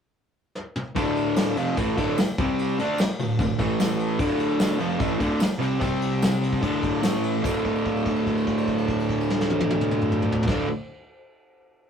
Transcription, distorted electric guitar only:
0.95 D2 A2 D3
1.57 F2 C3 F3
1.77 A2 E3 A3
1.97 D2 A2 D3
2.19 muted distorted electric guitar stroke
2.39 C3 G3 C4
2.79 D3 A3 D4
2.99 muted distorted electric guitar stroke
3.19 D2 A2
3.39 D2 A2
3.59 A2 E3 A3
4.19 D2 A2 D3
4.79 F2 C3 F3
4.99 A2 E3 A3
5.19 D2 A2 D3
5.39 muted distorted electric guitar stroke
5.59 C3 G3 C4
5.80 C3 G3 C4
6.62 D2 A2 D3
7.02 A2 E3 A3
7.43 D2 A2 D3
10.47 D2 A2 D3

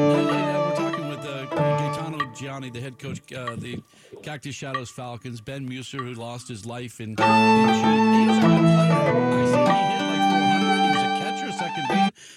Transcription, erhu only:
Already playing: D5
0.17 E5
0.35 D5
0.79 E5
0.93 D5
1.03 E5
1.10 D5
1.18 E5
1.27 D5
1.34 E5
1.42 D5
1.51 E5
1.61 D5
7.20 A5
7.68 G5
7.82 A5
8.29 G5
8.44 E5
8.53 G5
8.58 E5
8.92 D5
9.09 B4
9.55 D5
9.70 G5
11.59 G5
11.69 A5
11.75 G5
11.85 A5
11.92 G5

